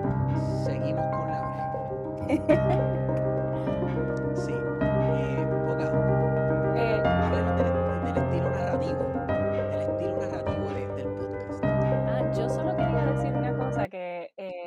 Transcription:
0.04 2.47 C2 medium
0.19 0.45 G2 soft
0.35 0.60 D#4 soft
0.50 0.76 G4 soft
0.66 0.92 C5 soft
0.81 1.07 D#5 soft
0.98 1.23 G5 soft
1.13 1.38 C6 medium
1.28 1.53 G5 soft
1.43 1.68 C6 soft
1.59 1.84 G5 soft
1.74 1.99 C5 soft
1.90 2.15 G4 soft
2.05 2.30 D#4 soft
2.21 2.45 G2 soft
2.35 2.51 D#4 soft
2.50 3.63 C2 medium
2.50 2.74 D#5 medium
2.65 2.89 G4 soft
2.79 3.03 C5 soft
2.95 3.18 D#5 soft
3.09 3.32 D#4 soft
3.09 3.32 C5 soft
3.24 3.47 G4 soft
3.37 3.61 C5 soft
3.53 3.67 D#4 soft
3.53 3.67 D#5 soft
3.67 4.77 C2 soft
3.67 3.90 D5 medium
3.82 4.04 F4 soft
3.96 4.10 D#4 soft
3.96 4.18 A#4 soft
4.10 4.32 D5 soft
4.24 4.46 D4 soft
4.24 4.46 A#4 soft
4.38 4.60 F4 soft
4.52 4.75 A#4 medium
4.67 4.81 D4 soft
4.67 4.81 D5 soft
4.81 5.91 C2 medium
4.81 5.03 D#5 medium
4.94 5.17 G4 soft
5.08 5.31 A#4 soft
5.23 5.46 D#5 medium
5.37 5.60 D#4 soft
5.37 5.60 A#4 medium
5.51 5.74 G4 medium
5.66 5.89 A#4 medium
5.80 6.02 D#4 soft
5.80 6.02 D#5 soft
5.93 7.01 C2 medium
5.93 6.16 A#4 medium
6.08 6.31 G4 medium
6.22 6.44 A#4 medium
6.36 6.58 D#5 medium
6.50 6.72 D#4 medium
6.50 6.72 A#4 medium
6.64 6.86 G4 medium
6.77 6.99 A#4 medium
6.91 7.05 D#4 medium
6.91 7.05 D#5 medium
7.05 8.13 F2 medium
7.05 7.27 F5 medium
7.19 7.41 G#4 medium
7.33 7.55 C5 medium
7.47 7.69 F5 medium
7.60 7.82 C4 medium
7.60 7.82 C5 medium
7.75 7.97 G#4 medium
7.89 8.11 C5 medium
8.03 8.25 C4 soft
8.03 8.25 F5 medium
8.17 8.39 C3 medium
8.17 8.39 C5 medium
8.32 8.53 G#4 medium
8.45 8.67 C5 medium
8.60 8.81 F5 medium
8.73 8.95 C4 medium
8.73 8.95 C5 medium
8.87 9.09 G#4 medium
9.00 9.23 C5 medium
9.15 9.29 C4 soft
9.15 9.29 F5 medium
9.29 10.42 G2 medium
9.29 9.52 D#5 medium
9.43 9.67 G4 soft
9.58 9.82 C5 soft
9.73 9.96 D#5 soft
9.88 10.11 D#4 soft
9.88 10.11 C5 soft
10.02 10.26 G4 soft
10.17 10.40 C5 soft
10.32 10.46 D#4 soft
10.32 10.46 D#5 soft
10.47 11.60 G2 medium
10.47 10.70 D5 medium
10.61 10.84 G4 soft
10.75 10.99 B4 soft
10.90 11.13 D5 soft
11.05 11.28 D4 soft
11.05 11.28 B4 soft
11.19 11.43 G4 soft
11.33 11.57 B4 medium
11.49 11.64 D4 soft
11.49 11.64 D5 soft
11.63 12.74 C2 medium
11.63 11.86 D#5 medium
11.78 12.01 G4 soft
11.92 12.15 C5 soft
12.06 12.29 D#5 medium
12.20 12.44 D#4 soft
12.20 12.44 C5 medium
12.35 12.58 G4 soft
12.50 12.73 C5 soft
12.64 12.78 D#4 soft
12.64 12.78 D#5 soft
12.78 13.85 C2 medium
12.78 13.01 F5 medium
12.93 13.15 A#4 soft
13.06 13.20 D#4 soft
13.06 13.28 D5 medium
13.19 13.42 F5 medium
13.35 13.57 D4 soft
13.35 13.57 D5 soft
13.47 13.70 A#4 soft
13.61 13.84 D5 medium
13.76 13.85 D4 soft
13.76 13.85 F5 medium

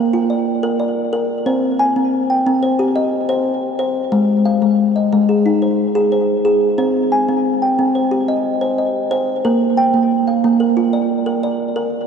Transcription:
0.00 0.13 A#3 medium
0.00 0.47 A#4 medium
0.00 0.14 F5 medium
0.13 0.47 F4 medium
0.30 0.78 D5 medium
0.63 0.97 A#4 medium
0.80 1.30 D5 medium
1.13 1.47 A#4 medium
1.46 1.80 C4 medium
1.46 1.97 C5 medium
1.79 2.30 G#5 medium
1.96 2.30 C4 medium
2.30 2.80 G5 soft
2.47 2.80 C4 medium
2.63 3.13 C5 medium
2.79 3.13 G4 medium
2.96 3.46 D#5 medium
3.29 3.63 C5 medium
3.79 4.13 C5 medium
4.12 4.46 G#3 medium
4.46 4.96 F5 medium
4.62 4.96 G#3 medium
4.96 5.46 D#5 soft
5.13 5.46 G#3 medium
5.29 5.79 G#4 medium
5.46 5.79 D#4 medium
5.62 6.11 C5 medium
5.95 6.29 G#4 medium
6.12 6.62 C5 medium
6.45 6.79 G#4 medium
6.78 7.12 C4 medium
6.78 7.29 C5 medium
7.12 7.62 G#5 medium
7.29 7.62 C4 medium
7.62 8.12 G5 medium
7.79 8.12 C4 medium
7.95 8.45 C5 medium
8.11 8.45 G4 medium
8.28 8.77 D#5 medium
8.61 8.95 C5 medium
8.78 9.28 D#5 medium
9.11 9.45 C5 medium
9.45 9.78 A#3 medium
9.45 9.95 A#4 medium
9.77 10.28 G5 medium
9.94 10.28 A#3 medium
10.28 10.78 F5 soft
10.44 10.78 A#3 medium
10.60 11.10 A#4 medium
10.77 11.10 F4 medium
10.93 11.42 D5 medium
11.26 11.60 A#4 medium
11.43 11.93 D5 medium
11.76 12.06 A#4 medium

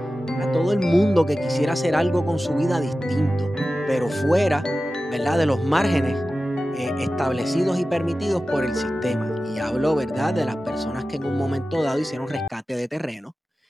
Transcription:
0.00 0.18 B2 medium
0.00 5.71 D3 medium
0.00 0.26 B3 medium
0.00 0.22 G4 medium
0.00 0.26 A4 medium
0.00 0.37 D6 soft
0.28 0.73 C3 medium
0.28 0.50 C4 medium
0.28 2.99 C4 medium
0.28 2.99 E4 medium
0.28 0.85 C5 medium
0.56 0.78 G4 medium
0.82 1.28 G2 medium
0.82 1.05 C4 medium
0.82 1.39 D5 medium
1.10 1.32 G4 medium
1.37 1.82 C3 medium
1.37 1.60 D4 medium
1.37 2.98 C5 medium
1.64 1.87 G4 medium
1.92 2.37 G2 medium
1.92 2.14 D4 medium
2.18 2.41 G4 medium
2.45 2.91 C3 medium
2.45 2.68 D4 medium
2.73 2.96 G4 medium
3.00 3.47 G2 loud
3.00 5.72 B3 medium
3.00 3.23 B3 medium
3.00 5.72 G4 medium
3.00 3.58 B4 medium
3.28 3.50 G4 medium
3.54 4.01 D3 medium
3.54 3.77 B3 medium
3.54 4.08 A4 medium
3.82 4.05 G4 medium
4.10 4.55 G2 medium
4.10 4.32 D4 medium
4.10 4.68 G4 medium
4.36 4.59 G4 medium
4.64 5.10 D3 medium
4.64 4.87 D4 medium
4.64 4.94 B4 medium
4.92 5.14 G4 medium
4.92 5.72 A4 medium
5.19 5.65 G2 medium
5.19 5.42 D4 medium
5.47 5.69 G4 medium
5.74 6.19 F#2 loud
5.74 11.18 E3 medium
5.74 8.46 A#3 medium
5.74 5.96 C#4 medium
5.74 11.18 F#4 medium
5.74 8.57 G#4 medium
5.74 6.93 E5 medium
6.02 6.24 F#4 medium
6.29 6.74 C#3 medium
6.29 6.51 C#4 medium
6.57 6.79 F#4 medium
6.57 8.18 F#5 medium
6.84 7.28 F#2 medium
6.84 7.06 C#4 medium
6.84 7.46 D#5 medium
7.12 7.34 F#4 medium
7.39 7.83 C#3 medium
7.39 7.61 C#4 medium
7.39 8.22 E5 medium
7.67 7.89 F#4 medium
7.94 8.38 F#2 medium
7.94 8.16 C#4 medium
8.22 8.43 F#4 medium
8.22 8.29 E5 medium
8.47 8.93 D2 medium
8.47 11.19 D4 medium
8.47 8.70 D4 medium
8.47 10.90 F#4 medium
8.47 9.06 D5 medium
8.47 9.66 F#6 medium
8.68 9.83 A6 soft
8.76 8.98 A4 medium
8.76 10.77 C5 medium
9.03 9.48 A2 medium
9.03 9.25 D4 medium
9.03 9.59 D5 medium
9.29 9.52 A4 medium
9.56 10.03 D2 medium
9.56 9.79 D4 medium
9.56 11.44 D5 medium
9.84 10.07 A4 medium
10.11 10.57 A2 medium
10.11 10.33 D4 medium
10.11 11.86 E5 medium
10.39 10.62 A4 medium
10.67 11.12 D2 medium
10.67 10.89 D4 medium
10.67 11.23 F#5 medium
10.67 11.45 D6 soft
10.95 11.16 G4 medium
11.22 11.66 G2 medium
11.22 11.44 B3 medium
11.22 11.78 F#4 medium
11.22 12.41 F#5 medium
11.49 11.71 F#4 medium
11.75 12.21 D3 medium
11.75 11.98 B3 medium
11.75 12.32 B4 medium
12.03 12.26 G4 medium
12.30 12.48 G2 medium
12.30 12.48 D4 medium
12.30 12.48 G4 medium
12.35 12.48 G5 medium

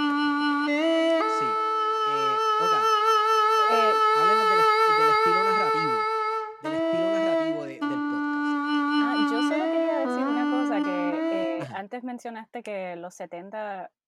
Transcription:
0.00 0.69 D4 medium
0.68 1.23 E4 medium
1.21 6.48 A4 loud
6.65 7.77 E4 medium
7.82 9.52 D4 medium
9.51 10.06 E4 medium
10.05 10.31 B3 medium
10.31 10.83 D4 medium
10.83 11.10 D4 medium
11.12 11.62 E4 medium

